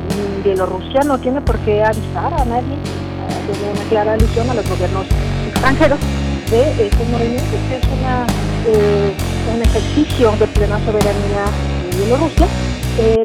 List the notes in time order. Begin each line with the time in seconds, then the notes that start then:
Already playing: E1
0.10 snare, closed hi-hat
0.56 closed hi-hat
1.02 closed hi-hat
1.47 F#1, kick, closed hi-hat
1.93 closed hi-hat
2.38 kick, closed hi-hat
2.84 snare
3.29 snare
3.53 snare
3.75 snare
4.20 F#1, kick, ride
4.65 F#1, ride
5.11 F#1, kick, ride
5.56 F#1, snare, ride
6.01 C#2, ride
6.47 G1, ride
6.92 G#1, kick, ride
7.37 G#1, ride
7.83 G#1, kick, ride
8.28 G#1, snare, ride
8.74 D#2, ride
9.18 F1, ride
9.64 F#1, kick, crash
10.09 F#1, ride
10.55 F#1, kick, ride
11.01 F#1, snare, ride
11.46 C#2, ride
11.91 A#1, ride
12.37 B1, kick, ride
12.83 B1, ride